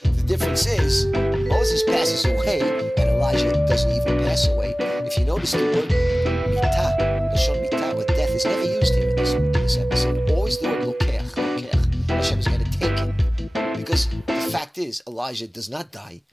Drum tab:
CC |----------------|----------------|x---------------|----------------|
HH |x-xxxxxxx-x-xxxx|x-xxxxxxx-x-xxox|xxx-xxx-xxxxxxo-|xxx-xxx-xxxxxxo-|
SD |--r-r--r----r---|--r-r--r-----ooo|----r-------r---|----r-------r---|
BD |o---o---o---o---|o---o---o---o---|o---o---o---o---|o---o---o---o---|

CC |----------------|
HH |xxx-xxx-xxxxxxo-|
SD |----r-------r---|
BD |o---o---o---o---|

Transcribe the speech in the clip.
The difference is Moses passes away, and Elijah doesn't even pass away. If you notice the word mitah, lashon mitah, or death, is never used here in this in this episode. Always the word lokech, lokech. Hashem is going to take him, because the fact is Elijah does not die.